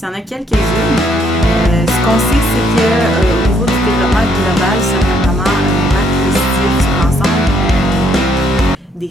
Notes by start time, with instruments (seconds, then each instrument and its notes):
0.53 fingered electric bass A1, distorted electric guitar A2 E3 A3, kick, open hi-hat
0.75 open hi-hat
0.97 fingered electric bass E2, distorted electric guitar E3 B3 E4, snare, open hi-hat
1.20 open hi-hat
1.43 fingered electric bass A1, distorted electric guitar A2 E3 A3, kick, open hi-hat
1.65 fingered electric bass A1, distorted electric guitar A2 E3, kick, open hi-hat
1.87 fingered electric bass B1, distorted electric guitar B2 F#3 B3, snare, open hi-hat
2.10 snare, open hi-hat
2.32 fingered electric bass A1, distorted electric guitar A2 E3 A3, kick, open hi-hat
2.55 open hi-hat
2.77 fingered electric bass E2, distorted electric guitar E3 B3 E4, snare, open hi-hat
3.01 open hi-hat
3.12 snare
3.22 fingered electric bass A1, distorted electric guitar A2 E3 A3, kick, open hi-hat
3.45 fingered electric bass A1, distorted electric guitar A2 E3, kick, open hi-hat
3.67 fingered electric bass B1, distorted electric guitar B2 F#3 B3, snare, open hi-hat
3.90 open hi-hat
4.12 fingered electric bass F#1, distorted electric guitar F#2 C#3 F#3, kick, open hi-hat
4.35 open hi-hat
4.56 fingered electric bass C2, distorted electric guitar C3 G3 C4, snare, open hi-hat
4.80 open hi-hat
5.01 fingered electric bass F#1, distorted electric guitar F#2 C#3 F#3, kick, open hi-hat
5.24 fingered electric bass F#1, distorted electric guitar F#2 C#3, kick, open hi-hat
5.46 fingered electric bass G1, distorted electric guitar G2 D3 G3, snare, open hi-hat
5.68 open hi-hat
5.90 fingered electric bass F#1, distorted electric guitar F#2 C#3 F#3, kick, open hi-hat
6.13 open hi-hat
6.35 fingered electric bass C2, distorted electric guitar C3 G3 C4, snare, open hi-hat
6.57 open hi-hat
6.69 snare
6.80 fingered electric bass F#1, distorted electric guitar F#2 C#3 F#3, kick, open hi-hat
7.02 fingered electric bass F#1, distorted electric guitar F#2 C#3, kick, open hi-hat
7.23 fingered electric bass E2, distorted electric guitar E3 B3 E4, snare, open hi-hat
7.47 fingered electric bass G1, distorted electric guitar G2 D3 G3, kick, snare, open hi-hat
7.69 fingered electric bass F#1, distorted electric guitar F#2 C#3 F#3, kick, open hi-hat
7.92 open hi-hat
8.14 fingered electric bass C2, distorted electric guitar C3 G3 C4, snare, open hi-hat
8.37 open hi-hat
8.58 fingered electric bass F#1, distorted electric guitar F#2 C#3 F#3, kick, open hi-hat